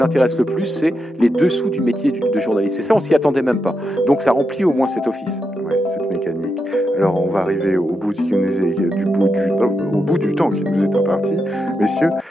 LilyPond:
<<
  \new Staff \with { instrumentName = "Marimba" } { \time 12/8 \key g \mixolydian \tempo 4. = 137 << { r1. | r1. | r1. | r1. |
r1. | r4 e''8 d''4 e''4 a'4 g'4. | a'4 e''8 d''4. r8 g''4 f''4. | } \\ { r1. | r1. | r1. | r1. |
r1. | r8 g4 r8 b'4 r8 d4 r8 d'4 | r8 g4 r8 b'4 r8 c'4 r8 c''4 | } >> }
  \new Staff \with { instrumentName = "Kalimba" } { \time 12/8 \key g \mixolydian << { b'8 b'8 e'4 c''4 e'4. b'4 g'8~ | g'8 d''8 g'4 e''4 d'4. a'4 f'8~ | f'8 d''8 g'4 e''4 c''4. g''4. | r8 d''8 g'4 e''4 g'4. d''4 b'8~ |
b'8 b'8 e'4 c''4 e'4. b'4 g'8~ | g'8 d''8 g'4 e''4 d'4. a'4 f'8~ | f'8 d''8 g'4 e''4 c''4. g''4 e''8 | } \\ { e4 r8 g'4 e'4 r8 b4 g'4 | g4 r8 b'4 g'8 r4 d4 f'4 | g4 r8 b'4 g'8 r4 c'4 e''4 | g4 r8 b'4 g'4 r8 d'4 b'4 |
e4 r8 g'4 e'4 r8 b4 g'4 | g4 r8 b'4 g'8 r4 d4 f'4 | g4 r8 b'4 g'8 r4 c'4 e''4 | } >> }
>>